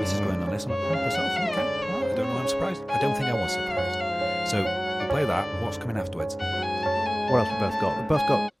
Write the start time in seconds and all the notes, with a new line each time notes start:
Already playing: C#2 G#2 D3 D5
0.25 tabla tin, tabla ge
0.47 tabla na
0.69 C#5, tabla tin, tabla ge
0.82 C#3
0.90 F5, tabla na
1.02 tabla ke
1.13 F#5, tabla tin, tabla ge
1.25 F#3
1.36 D5
1.47 D3
1.57 tabla na, tabla ge
1.82 C#5
1.93 C#3
2.01 C5, tabla tin, tabla ge
2.14 C4
2.23 C#5
2.35 C#3
2.44 tabla tin
2.89 G#5, tabla na
3.00 G#3
3.22 F#5
3.33 F#5, tabla tin
3.45 F#3
3.67 F5
3.77 F3 F#5, tabla na, tabla ge
3.88 F#3
4.00 F5
4.10 F3
4.21 tabla tin, tabla ge
4.65 F#5, tabla tin, tabla ge
4.76 F#3
4.87 tabla na
5.00 D5
5.10 C#2 G#2 D5, tabla na, tabla ge
5.20 D3
5.53 tabla tin, tabla ge
5.97 tabla tin, tabla ge
6.20 tabla na
6.40 F#5, tabla tin, tabla ge
6.52 F#3
6.62 G#5
6.83 A5, tabla na, tabla ge
6.96 A3
7.06 G#5
7.18 G#3
7.28 A5, tabla tin, tabla ge
7.40 A3
7.50 G#5, tabla na
7.71 A5, tabla tin
7.84 A3
7.96 tabla na
8.15 G#5, tabla na
8.27 G#3